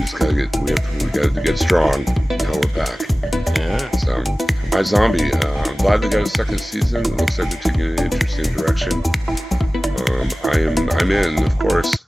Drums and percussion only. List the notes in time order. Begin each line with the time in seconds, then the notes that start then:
0.07 open hi-hat
0.21 open hi-hat, low conga, low woodblock, shaker
0.30 kick
0.53 open hi-hat, low woodblock, shaker
0.67 open hi-hat, shaker
0.77 finger snap, kick, shaker
1.00 open hi-hat, shaker
1.14 low conga, shaker
1.23 kick, shaker
1.37 high bongo
1.47 open hi-hat
1.60 low woodblock, shaker
1.70 finger snap, kick, shaker
1.84 low woodblock
1.93 open hi-hat
2.07 low conga, low woodblock, shaker
2.16 kick
2.40 open hi-hat, high bongo, shaker
2.53 open hi-hat, low conga, shaker
2.63 finger snap, kick, shaker
2.86 open hi-hat, shaker
3.00 shaker
3.09 kick, shaker
3.23 high bongo
3.33 open hi-hat
3.47 high bongo, low woodblock, shaker
3.56 finger snap, kick, shaker
3.70 low woodblock
3.79 open hi-hat
3.93 low conga, low woodblock, shaker
4.02 kick
4.26 open hi-hat, low woodblock, shaker
4.40 open hi-hat, shaker
4.49 finger snap, kick, shaker
4.72 open hi-hat, shaker
4.86 low conga, shaker
4.95 kick, shaker
5.09 high bongo
5.19 open hi-hat
5.33 low woodblock, shaker
5.42 finger snap, kick, shaker
5.56 low woodblock
5.65 open hi-hat
5.79 low conga, low woodblock, shaker
5.88 kick
6.12 open hi-hat, high bongo, shaker
6.26 open hi-hat, low conga, shaker
6.35 finger snap, kick, shaker
6.58 open hi-hat, shaker
6.72 shaker
6.81 kick, shaker
6.95 high bongo
7.05 open hi-hat, shaker
7.19 high bongo, low woodblock, shaker
7.28 finger snap, kick, shaker
7.42 low woodblock, shaker
7.51 open hi-hat
7.65 open hi-hat, low conga, low woodblock, shaker
7.74 kick
7.98 open hi-hat, low woodblock, shaker
8.12 open hi-hat, shaker
8.21 finger snap, kick, shaker
8.44 open hi-hat, shaker
8.58 low conga, shaker
8.68 kick, shaker
8.81 high bongo
8.91 open hi-hat
9.05 low woodblock, shaker
9.14 finger snap, kick, shaker
9.28 low woodblock
9.37 open hi-hat
9.51 low conga, low woodblock, shaker
9.61 kick
9.84 open hi-hat, high bongo, shaker
9.98 open hi-hat, low conga, shaker
10.07 finger snap, kick, shaker
10.30 open hi-hat, shaker
10.44 shaker
10.53 kick, shaker
10.67 high bongo
10.77 open hi-hat
10.91 high bongo, low woodblock, shaker
11.00 finger snap, kick, shaker
11.14 low woodblock
11.23 open hi-hat
11.37 low conga, low woodblock, shaker
11.47 kick
11.70 open hi-hat, low woodblock, shaker
11.84 open hi-hat, shaker
11.93 finger snap, kick, shaker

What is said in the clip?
just gotta get. We have to. We got to get strong. Now we're back. Yeah. So, iZombie. Uh, I'm glad they got a second season. It looks like they're taking an interesting direction. Um, I am. I'm in, of course,